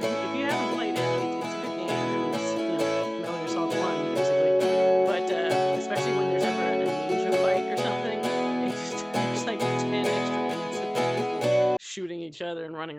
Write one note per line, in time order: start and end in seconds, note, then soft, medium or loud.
0.01 0.48 A2 medium
0.01 0.50 E3 medium
0.01 0.49 A3 medium
0.01 0.50 C#4 medium
0.01 0.51 E4 medium
0.49 0.72 E2 medium
0.49 0.72 B2 medium
0.49 0.73 E3 medium
0.49 0.73 G#3 medium
0.49 0.71 B3 medium
0.49 0.70 E4 medium
0.71 0.95 E3 soft
0.71 0.96 G#3 soft
0.71 0.95 B3 medium
0.71 0.95 E4 medium
0.96 1.18 E2 medium
0.96 1.19 B2 medium
0.96 1.19 E3 medium
0.96 1.19 G#3 medium
0.96 1.18 B3 medium
0.96 1.16 E4 medium
1.18 1.40 E3 soft
1.18 1.41 G#3 soft
1.18 1.42 B3 soft
1.18 1.41 E4 soft
1.41 1.64 E3 medium
1.41 1.65 G#3 medium
1.41 1.64 B3 medium
1.41 1.62 E4 medium
1.64 1.87 E3 soft
1.64 1.88 G#3 soft
1.64 1.87 B3 soft
1.64 1.87 E4 medium
1.88 2.33 E2 medium
1.88 2.32 B2 medium
1.88 2.32 E3 medium
1.88 2.33 G#3 medium
1.88 2.34 B3 medium
1.88 2.34 E4 medium
2.33 2.55 A2 medium
2.33 2.56 E3 medium
2.33 2.56 A3 medium
2.33 2.56 C#4 medium
2.33 2.55 E4 medium
2.56 2.79 A3 soft
2.56 2.79 C#4 medium
2.56 2.79 E4 medium
2.79 3.01 A2 medium
2.79 3.02 E3 medium
2.79 3.02 A3 medium
2.79 3.02 C#4 medium
2.79 3.00 E4 medium
3.01 3.25 A3 soft
3.01 3.25 C#4 soft
3.01 3.24 E4 soft
3.24 3.47 E3 medium
3.24 3.48 G#3 medium
3.24 3.47 B3 medium
3.24 3.46 E4 medium
3.47 3.70 E3 soft
3.47 3.70 G#3 soft
3.47 3.70 B3 soft
3.47 3.70 E4 medium
3.70 4.15 E2 medium
3.70 4.15 B2 medium
3.70 4.16 E3 medium
3.70 4.16 G#3 medium
3.70 4.16 B3 medium
3.70 4.17 E4 medium
4.15 4.59 F#2 medium
4.15 4.60 C#3 medium
4.15 4.60 F#3 medium
4.15 4.61 A3 medium
4.15 4.61 C#4 medium
4.15 4.62 F#4 medium
4.60 5.06 F#2 medium
4.60 5.06 C#3 medium
4.60 5.04 F#3 medium
4.60 5.06 A3 medium
4.60 5.07 C#4 medium
4.60 5.07 F#4 loud
5.06 5.29 F#3 medium
5.06 5.29 A3 medium
5.06 5.28 C#4 medium
5.06 5.26 F#4 medium
5.28 5.50 A3 soft
5.28 5.50 C#4 medium
5.28 5.51 F#4 medium
5.32 5.50 F#3 soft
5.50 5.73 F#2 medium
5.50 5.74 C#3 medium
5.50 5.74 F#3 medium
5.50 5.74 A3 medium
5.50 5.73 C#4 medium
5.50 5.72 F#4 medium
5.73 5.95 F#3 soft
5.73 5.96 A3 medium
5.73 5.96 C#4 medium
5.73 5.96 F#4 medium
5.95 6.39 F#2 medium
5.95 6.40 C#3 medium
5.95 6.41 F#3 medium
5.95 6.41 A3 medium
5.95 6.42 C#4 medium
5.95 6.42 F#4 medium
6.41 6.87 F#2 medium
6.41 6.87 C#3 medium
6.41 6.84 F#3 medium
6.41 6.86 A3 medium
6.41 6.87 C#4 medium
6.41 6.88 F#4 medium
6.86 7.09 F#3 medium
6.86 7.10 A3 medium
6.86 7.09 C#4 medium
6.86 7.08 F#4 medium
7.09 7.31 F#3 soft
7.09 7.32 A3 medium
7.09 7.33 C#4 medium
7.09 7.32 F#4 medium
7.32 7.55 F#2 medium
7.32 7.55 C#3 medium
7.32 7.56 F#3 medium
7.32 7.55 A3 medium
7.32 7.54 C#4 medium
7.32 7.53 F#4 medium
7.54 7.77 F#3 soft
7.54 7.78 A3 medium
7.54 7.78 C#4 soft
7.54 7.78 F#4 medium
7.77 8.22 E2 medium
7.77 8.22 B2 medium
7.77 8.23 E3 medium
7.77 8.23 G#3 medium
7.77 8.25 B3 loud
7.77 8.24 G#4 medium
8.23 8.69 E2 medium
8.23 8.69 B2 medium
8.23 8.67 E3 medium
8.23 8.68 G#3 medium
8.23 8.70 B3 medium
8.23 8.70 G#4 medium
8.68 8.91 E3 medium
8.68 8.92 G#3 medium
8.68 8.91 B3 medium
8.68 8.89 G#4 medium
8.90 9.14 E3 soft
8.90 9.14 G#3 soft
8.90 9.14 B3 medium
8.90 9.14 G#4 medium
9.14 9.37 E2 medium
9.14 9.37 B2 medium
9.14 9.37 E3 medium
9.14 9.37 G#3 medium
9.14 9.37 B3 medium
9.14 9.35 G#4 medium
9.36 9.59 E3 soft
9.36 9.60 G#3 medium
9.36 9.60 B3 medium
9.36 9.59 G#4 medium
9.60 10.03 E2 medium
9.60 10.03 B2 medium
9.60 10.04 E3 medium
9.60 10.04 G#3 medium
9.60 10.05 B3 medium
9.60 10.05 G#4 loud
10.04 10.50 E2 medium
10.04 10.50 B2 medium
10.04 10.48 E3 loud
10.04 10.50 G#3 loud
10.04 10.51 B3 loud
10.04 10.51 G#4 medium
10.49 10.73 E3 medium
10.49 10.73 G#3 medium
10.49 10.73 B3 medium
10.49 10.72 G#4 medium
10.73 10.95 E3 soft
10.73 10.96 G#3 medium
10.73 10.96 B3 medium
10.73 10.96 G#4 medium
10.95 11.18 E2 medium
10.95 11.18 B2 medium
10.95 11.19 E3 medium
10.95 11.18 G#3 medium
10.95 11.18 B3 medium
10.95 11.16 G#4 medium
11.17 11.42 E3 soft
11.17 11.42 G#3 medium
11.17 11.41 B3 soft
11.17 11.40 G#4 medium
11.41 11.77 B2 medium
11.41 11.77 F#3 medium
11.41 11.77 B3 medium
11.41 11.77 D4 loud
11.41 11.77 F#4 medium